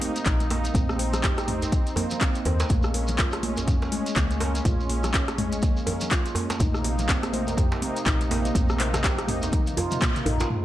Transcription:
Already playing: A#3 D#4
0.01 C4, open hi-hat, high conga
0.16 closed hi-hat, shekere
0.25 A#1 D#4, kick, clap, closed hi-hat, muted conga, shekere
0.40 closed hi-hat, high conga, shekere
0.50 A#3, open hi-hat, djembe slap
0.64 closed hi-hat, muted conga, shekere
0.74 A#1 C4, kick, closed hi-hat, mid tom, high conga, shekere
0.89 cross-stick, shekere
0.99 C5, open hi-hat, muted conga
1.12 cross-stick, closed hi-hat, high conga, low conga, shekere
1.24 G4, kick, clap, closed hi-hat, djembe slap, shekere
1.37 cross-stick, closed hi-hat, muted conga, shekere
1.48 C4, mid tom, open hi-hat, high conga
1.62 closed hi-hat, djembe tone, shekere
1.72 D#4, kick, closed hi-hat, muted conga, low conga, shekere
1.87 closed hi-hat, shekere
1.96 A#3, open hi-hat, djembe tone, low conga
2.10 closed hi-hat, low conga, shekere
2.21 C4, kick, clap, closed hi-hat, muted conga, shekere
2.35 closed hi-hat, shekere
2.45 D#2 C5, open hi-hat, djembe tone
2.60 closed hi-hat, djembe slap, muted conga, shekere
2.69 A#1 G#3 A#3 C#4, kick, closed hi-hat, mid tom, high conga, shekere
2.83 cross-stick, shekere
2.94 A#4, open hi-hat, muted conga
3.07 closed hi-hat, high conga, low conga, shekere
3.18 F4, kick, clap, closed hi-hat, djembe slap, shekere
3.32 cross-stick, closed hi-hat, muted conga, shekere
3.43 A#3, open hi-hat, high conga
3.57 closed hi-hat, high conga, djembe tone, shekere
3.67 C#4, kick, closed hi-hat, mid tom, muted conga, djembe tone, low conga, shekere
3.82 djembe slap, shekere
3.92 G#3, open hi-hat, high conga
4.06 closed hi-hat, shekere
4.16 C#2 A#3, kick, clap, closed hi-hat, muted conga, shekere
4.30 closed hi-hat, high conga, shekere
4.40 A#4, open hi-hat, djembe slap
4.54 closed hi-hat, muted conga, shekere
4.65 A#1 F4, kick, closed hi-hat, mid tom, high conga, shekere
4.80 shekere
4.89 A#3, open hi-hat, muted conga
5.04 cross-stick, closed hi-hat, high conga, low conga, shekere
5.14 C#4, kick, clap, closed hi-hat, djembe slap, shekere
5.28 cross-stick, closed hi-hat, muted conga, shekere
5.38 G#3, mid tom, open hi-hat, high conga
5.52 closed hi-hat, shekere
5.62 A#3, kick, closed hi-hat, muted conga, low conga, shekere
5.77 shekere
5.87 A#4, open hi-hat, djembe tone, low conga
6.01 closed hi-hat, low conga, shekere
6.11 F4, kick, clap, closed hi-hat, muted conga, shekere
6.26 closed hi-hat, shekere
6.35 A#3, open hi-hat, djembe tone
6.50 closed hi-hat, djembe slap, muted conga, shekere
6.60 A#1 C3 A#3 D#4, kick, closed hi-hat, mid tom, high conga, shekere
6.74 cross-stick, shekere
6.84 A#3, open hi-hat, muted conga
6.98 closed hi-hat, high conga, low conga, shekere
7.09 C4, kick, clap, closed hi-hat, djembe slap, shekere
7.23 cross-stick, closed hi-hat, muted conga, shekere
7.33 C5, open hi-hat, high conga
7.47 closed hi-hat, high conga, djembe tone, shekere
7.57 G4, kick, closed hi-hat, mid tom, muted conga, djembe tone, low conga, shekere
7.72 djembe slap, shekere
7.82 C4, open hi-hat, high conga
7.96 closed hi-hat, shekere
8.06 A#1 D#4, kick, clap, closed hi-hat, muted conga, shekere
8.21 closed hi-hat, high conga, shekere
8.31 A#3, open hi-hat, djembe slap
8.45 closed hi-hat, muted conga, shekere
8.55 A#1 C4, kick, closed hi-hat, mid tom, high conga, shekere
8.69 cross-stick, shekere
8.80 C5, clap, open hi-hat, muted conga
8.93 cross-stick, closed hi-hat, djembe slap, high conga, low conga, shekere
9.04 G4, kick, clap, closed hi-hat, djembe slap, shekere
9.18 cross-stick, closed hi-hat, muted conga, shekere
9.27 C4, mid tom, open hi-hat, high conga
9.42 closed hi-hat, djembe tone, shekere
9.52 D#4, kick, closed hi-hat, high tom, muted conga, low conga, shekere
9.67 closed hi-hat, high tom, shekere
9.77 F4, open hi-hat, djembe tone, low conga
9.91 closed hi-hat, mid tom, high conga, low conga, shekere
10.01 A#3, kick, clap, closed hi-hat, mid tom, muted conga, shekere
10.16 closed hi-hat, mid tom, shekere
10.26 A#1 D#4, mid tom, open hi-hat, djembe tone
10.40 F4, closed hi-hat, mid tom, muted conga, djembe slap, shekere
10.50 C#3 A#3 G#4 C5, sub drop, high conga

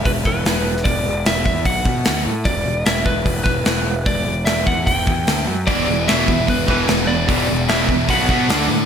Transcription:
0.05 E1 B4, kick, open hi-hat
0.25 E1 B4, kick
0.45 E1, snare, open hi-hat
0.77 snare
0.84 E1 D5, kick, open hi-hat
1.07 E1
1.26 E1 E5, snare, open hi-hat
1.46 E2 E5, kick
1.65 B1 F#5, kick, open hi-hat
1.85 B2, kick
2.05 D2, snare, open hi-hat
2.27 A2
2.45 E1 D5, kick, open hi-hat
2.66 E1
2.86 E1 E5, snare, open hi-hat
3.06 E1 B4, kick
3.26 E1, kick, open hi-hat
3.44 E1 B4, kick
3.65 E1, snare, open hi-hat
4.06 E1 D5, kick, open hi-hat
4.27 E1
4.45 E1 E5, snare, open hi-hat
4.67 E2 F#5, kick
4.86 E1 G5, kick, open hi-hat
5.07 E2, kick
5.27 D2, snare, open hi-hat
5.49 F#2
5.67 E1 E2 B2 E3 D5, kick, open hi-hat
5.87 E1 E2 B2
6.06 E1 E2 B2 E3 E5, snare, open hi-hat
6.27 E1 E2 B2, kick
6.47 E1 E2 B2 B4, kick, open hi-hat
6.67 E1 E2 B2 E3 B4, kick
6.88 E1 E2 B2 E3, snare, open hi-hat
7.07 E2 B2 D5
7.28 E1 E2 B2 E3, kick, open hi-hat
7.48 E1 E2 B2
7.68 E1 E2 B2 E3 E5, snare, open hi-hat
7.88 E2 B2, kick
8.08 B1 B2 F#3 B3 F#5, kick, open hi-hat
8.28 B2 F#3 B3, kick
8.47 D2 D3 A3 D4, snare, open hi-hat
8.68 A2 D3 A3

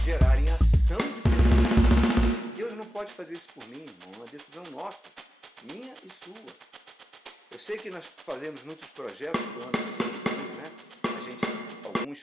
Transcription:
Already playing: A1
0.09 shaker
0.21 A1, kick, shaker
0.35 shaker
0.47 open hi-hat, shaker
0.61 A1, shaker
0.73 kick, shaker
0.87 shaker
1.00 cross-stick, open hi-hat, shaker
1.25 kick, snare, shaker
1.32 snare
1.39 B1, snare, shaker
1.45 snare
1.51 C2, snare, open hi-hat, shaker
1.58 snare
1.65 snare, shaker
1.71 snare
1.77 A1, kick, snare, shaker
1.84 snare
1.91 C2, snare, shaker
1.97 snare
2.03 snare, open hi-hat, shaker
2.10 snare
2.17 A1, snare, shaker
2.23 snare
2.30 shaker
2.43 shaker
2.55 shaker
2.69 shaker
2.82 shaker
2.95 shaker
3.08 shaker
3.34 shaker
3.48 shaker
3.60 shaker
3.74 shaker
3.87 shaker
4.01 shaker
4.13 shaker
4.26 shaker
4.39 shaker
4.52 shaker
4.64 shaker
4.78 shaker
4.91 shaker
5.04 shaker
5.17 shaker
5.43 shaker
5.57 shaker
5.69 shaker
5.82 shaker
5.95 shaker
6.09 shaker
6.22 shaker
6.35 shaker
6.47 shaker
6.61 shaker
6.73 shaker
6.87 shaker
6.99 shaker
7.13 shaker
7.26 shaker
7.52 shaker
7.66 shaker
7.78 shaker
7.91 shaker
8.04 shaker
8.18 shaker
8.30 shaker
8.44 shaker
8.56 shaker
8.69 shaker
8.82 shaker
8.96 shaker
9.08 shaker
9.21 shaker
9.34 cross-stick, shaker
9.60 shaker
9.74 cross-stick, shaker
9.86 shaker
10.00 cross-stick, shaker
10.13 shaker
10.26 cross-stick, shaker
10.39 shaker
10.52 shaker
10.65 shaker
10.78 shaker
10.90 shaker
11.04 cross-stick, shaker
11.17 shaker
11.30 shaker
11.43 cross-stick, shaker
11.69 shaker
11.83 shaker
11.95 cross-stick, shaker

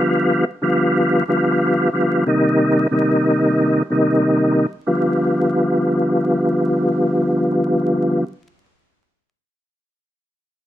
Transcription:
Already playing: D3
0.00 F3 G3 B3 F4
0.62 D3 F3 G3 B3 F4
1.28 D3 F3 G3 B3 F4
1.93 D3 F3 G3 B3 F4
2.26 C3 D#3 G3 A#3 D#4
2.91 C3 D#3 G3 A#3 D#4
3.90 C3 D#3 G3 A#3 D#4
4.86 D3 F3 G3 B3 F4

